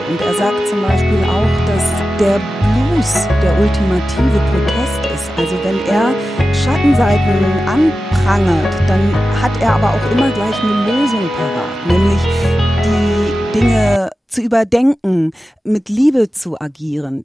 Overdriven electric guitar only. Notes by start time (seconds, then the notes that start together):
Already playing: G#3 B3 D#4 G#4
0.19 G#3 B3 D#4 G#4
0.54 G#3 B3 D#4 G#4
0.89 E3 F#3 B3 E4 G#4
1.23 B3 E4 G#4
1.58 F#3 B3 E4 G#4
1.93 B3 E4 G#4
2.27 E3 F#3 B3 E4 G#4
2.61 B3 E4 G#4
2.95 F#3 B3 E4 G#4
3.30 C#4 E4 G#4
3.65 C#3 G#3 C#4 E4 G#4
3.99 C#4 E4 G#4
4.34 G#3 C#4 E4 G#4
4.67 C#4 E4 G#4
5.02 C#3 G#3 C#4 E4 G#4
5.37 C#4 E4 G#4
5.71 G#3 C#4 E4 G#4
6.05 C#4 E4 G#4
6.40 F#3 C#4 F#4 G#4
6.73 C#4 F#4 G#4
7.08 F#3 C#4 F#4 G#4
7.42 C#4 F#4 G#4
7.77 F#3 C#4 F#4 G#4
8.11 C#4 F#4 G#4
8.45 F#3 C#4 F#4 G#4
8.79 C#4 F#4 G#4
9.14 G#2 D#3 G#3 B3 D#4 G#4
9.48 G#3 B3 D#4 G#4
9.82 G#3 B3 D#4 G#4
10.17 G#3 B3 D#4 G#4
10.52 G#2 D#3 G#3 B3 D#4 G#4
10.86 G#3 B3 D#4 G#4
11.20 G#3 B3 D#4 G#4
11.54 G#3 B3 D#4 G#4
11.89 E3 F#3 B3 E4 G#4
12.24 B3 E4 G#4
12.58 F#3 B3 E4 G#4
12.93 B3 E4 G#4
13.27 E3 F#3 B3 E4 G#4
13.61 B3 E4 G#4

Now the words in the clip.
Und er sagt zum Beispiel auch, dass der Blues der ultimative Protest ist. Also wenn er Schattenseiten anprangert, dann hat er aber auch immer gleich eine Lösung parat, nämlich die Dinge zu überdenken, mit Liebe zu agieren.